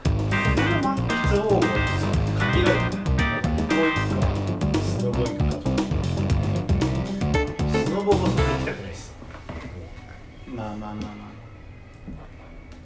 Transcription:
0.05 G#1, kick, closed hi-hat
0.19 muted clean electric guitar stroke, snare, closed hi-hat
0.31 G3 D#4 G4 C5, closed hi-hat
0.45 C2 G#3, kick, closed hi-hat
0.57 G#1 D#4 G4 C5, muted clean electric guitar stroke, snare, closed hi-hat
0.71 F3, closed hi-hat
0.83 G3, closed hi-hat
0.97 A#1, closed hi-hat
1.09 A#3 D#4 G4 C5, snare, closed hi-hat
1.24 C2, kick
1.35 muted clean electric guitar stroke, closed hi-hat
1.49 A#1 G#3, snare, closed hi-hat
1.62 G3 D#4 G4 C5, snare, closed hi-hat
1.75 G#1 D#4 G4 C5, kick
1.87 F#1, muted clean electric guitar stroke, open hi-hat
2.01 G1 G3, snare, closed hi-hat
2.13 G#1, kick, closed hi-hat
2.27 muted clean electric guitar stroke, snare, closed hi-hat
2.40 G3 D#4 G4 C5, closed hi-hat
2.53 G1 G#3, kick, closed hi-hat
2.65 A#1 D#4 G4 C5, muted clean electric guitar stroke, snare, closed hi-hat
2.80 F3, closed hi-hat
2.92 G3, closed hi-hat
3.06 C2, kick, closed hi-hat
3.18 A#3 D#4 G4 D5, kick, snare, closed hi-hat
3.32 muted picked electric bass stroke
3.44 D#2, muted clean electric guitar stroke, kick, closed hi-hat
3.58 G#3, snare, closed hi-hat
3.69 G3 D#4 G4 C5, snare, closed hi-hat
3.83 D#4 G4 C5
3.96 G#1, muted clean electric guitar stroke, open hi-hat
4.09 F#1 G3, snare, closed hi-hat
4.22 G1, kick, closed hi-hat
4.35 muted clean electric guitar stroke, snare, closed hi-hat
4.47 F3, closed hi-hat
4.61 D2 G3, kick, closed hi-hat
4.74 G1, muted clean electric guitar stroke, snare, closed hi-hat
4.88 F3, closed hi-hat
4.99 G3, closed hi-hat
5.13 C2, closed hi-hat
5.25 D4, snare, closed hi-hat
5.40 D2, kick
5.51 muted clean electric guitar stroke, closed hi-hat
5.65 C2 C4, snare, closed hi-hat
5.78 G3, snare, closed hi-hat
5.91 G1, kick
6.04 F1, muted clean electric guitar stroke, open hi-hat
6.17 F#1 G3, snare, closed hi-hat
6.30 G1, kick, closed hi-hat
6.43 muted clean electric guitar stroke, snare, closed hi-hat
6.55 F3, closed hi-hat
6.69 F1 G3, kick, closed hi-hat
6.81 C2, muted clean electric guitar stroke, snare, closed hi-hat
6.95 F3, closed hi-hat
7.07 G3, open hi-hat
7.21 D2, kick, closed hi-hat
7.34 D4 A4, kick, snare, closed hi-hat
7.47 muted picked electric bass stroke, closed hi-hat
7.59 D2, muted clean electric guitar stroke, kick, closed hi-hat
7.74 C4 A4, snare, closed hi-hat
7.86 G3, snare, closed hi-hat
8.00 closed hi-hat
8.11 F1, muted clean electric guitar stroke, snare, open hi-hat
8.25 B1 G3, snare, closed hi-hat
8.37 C2 G3 A#3 E4 A4, kick, crash

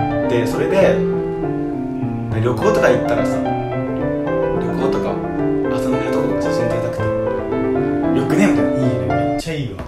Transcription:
Already playing: D3
0.10 D5
0.22 C3 A#4
0.51 E3 G4
0.70 A4
0.81 F3 G4
1.13 E3
1.42 D3 F4
1.73 C3
2.02 A#2
2.31 A2
2.60 E3 G4 C5
2.77 C5 E5
2.88 D3 B4 D5
3.05 D5 F5
3.16 C3 C5 E5
3.32 D5 F5
3.44 B2 E5 G5
3.71 C3 C5 E5
3.87 A4 C5
3.99 D3 B4 D5
4.26 E3 G4 C5
4.43 G4 B4
4.54 F3 F4 A4
4.69 D4 F4
4.79 G3 E4 G4
4.94 G4 B4
5.08 E3 F4 A4
5.24 D4 F4
5.37 D3 E4 G4
5.64 C3 A4 C5
5.91 C3 E4 A4
6.06 A4 C5
6.17 D3 G4 B4
6.30 B4 D5
6.43 E3 A4 C5
6.59 B4 D5
6.71 C5 E5
6.98 A2 A4 C5
7.26 G4 B4
7.39 E4 G4
7.50 C3 E4 A4
7.64 E4 G4
7.75 D3 D4 F4
8.02 E3 C4 E4
8.18 E4 G4
8.29 D3 D4 F4
8.55 C3 A4 D5
8.82 B2 C5 E5
9.08 D3 D5 F5

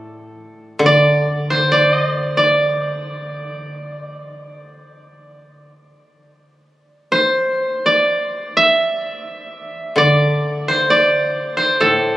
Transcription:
Already playing: A2
0.79 D3
0.86 D5
1.50 C5
1.72 D5
2.37 D5
4.04 D#5
4.50 D5
4.99 D#5
5.45 D5
7.12 C5
7.86 D5
8.57 E5
9.96 D3 D5
10.68 C5
10.90 D5
11.57 C5
11.80 A2 A4

